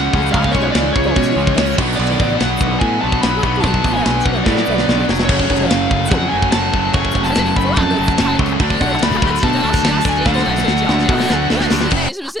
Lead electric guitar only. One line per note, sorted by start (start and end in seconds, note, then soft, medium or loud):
0.00 0.29 F#5 medium
0.33 0.52 F5 loud
0.51 0.71 C#5 medium
0.72 0.92 D5 medium
0.93 1.72 C#5 medium
1.96 2.40 D5 medium
2.37 2.77 F#5 medium
2.80 3.01 G#5 medium
3.01 3.23 A5 loud
3.21 3.64 B5 loud
3.60 3.93 A5 loud
3.94 4.23 G#5 medium
4.25 4.46 F#5 loud
4.44 5.03 D5 medium
5.25 5.65 C#5 medium
5.67 6.11 F5 loud
6.08 6.29 F#5 loud
6.30 6.51 G#5 loud
6.52 6.95 A5 loud
6.94 7.23 C#6 loud
7.24 7.54 A5 loud
7.56 7.78 B5 medium
7.77 8.35 A5 loud
8.81 9.02 F#5 loud
9.03 9.45 B5 loud
9.44 10.01 A5 medium
10.08 10.26 G#5 medium
10.26 11.46 F#5 medium